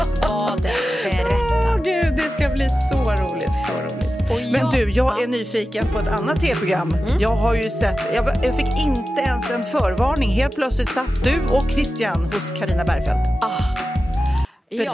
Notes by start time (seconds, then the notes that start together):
Already playing: D#1 D#3 A#3 F#4 C#5
0.04 closed hi-hat
0.16 closed hi-hat
0.28 closed hi-hat
0.39 closed hi-hat
0.58 kick
0.76 clap, closed hi-hat
1.12 D#1 C#5, kick, closed hi-hat
1.30 D#1, kick
1.49 A#1 D#5, closed hi-hat
1.85 closed hi-hat
2.02 F#1, kick
2.21 clap, closed hi-hat
2.39 E1, kick
2.57 C2 F#5, closed hi-hat
2.69 closed hi-hat
2.81 closed hi-hat
2.90 B1 B2 G#3, kick, closed hi-hat
2.94 D#4 C#5 G#5
3.05 closed hi-hat
3.17 closed hi-hat
3.29 closed hi-hat
3.41 closed hi-hat
3.47 kick
3.53 closed hi-hat
3.65 D#5, clap, closed hi-hat
3.77 closed hi-hat
3.89 closed hi-hat
4.01 F#2, kick, open hi-hat
4.19 F#2, kick
4.38 closed hi-hat
4.56 B2
4.74 C#2, kick, closed hi-hat
4.92 B1
5.80 E1 D#3 E3, kick, closed hi-hat
5.84 F#4 G4
5.92 G#4
6.18 closed hi-hat
6.36 kick
6.55 clap, closed hi-hat
6.90 B1 D#5, kick, closed hi-hat
7.09 B1, kick
7.27 G#1 E5, closed hi-hat
7.63 closed hi-hat
7.81 F#1, kick
7.99 clap, closed hi-hat
8.17 E1
8.33 F#1 F#3 E4, kick, closed hi-hat
8.37 G#4 A4 F#5
8.47 closed hi-hat
8.59 closed hi-hat
8.71 G#5, closed hi-hat
8.83 closed hi-hat
8.95 closed hi-hat
9.07 closed hi-hat
9.25 kick
9.44 D#5, clap, closed hi-hat
9.79 E1, kick, closed hi-hat
9.98 E1, kick
10.16 A1, closed hi-hat
10.52 closed hi-hat
10.70 F#1
10.88 clap, closed hi-hat
11.06 E1
11.22 D#1 D#3 A#3, kick, closed hi-hat
11.26 E4 C#5
11.32 F#4, closed hi-hat
11.48 closed hi-hat
11.60 closed hi-hat
11.72 closed hi-hat
11.84 closed hi-hat
11.96 closed hi-hat
12.15 kick
12.33 clap, closed hi-hat
12.69 D#1 E5, kick, closed hi-hat
12.87 D#1, kick
13.05 A#1 F#5, closed hi-hat
13.42 closed hi-hat
13.59 F#1, kick
13.77 clap, closed hi-hat
13.95 E1, kick
14.14 C2 G#5, closed hi-hat
14.26 closed hi-hat
14.33 A#5
14.38 closed hi-hat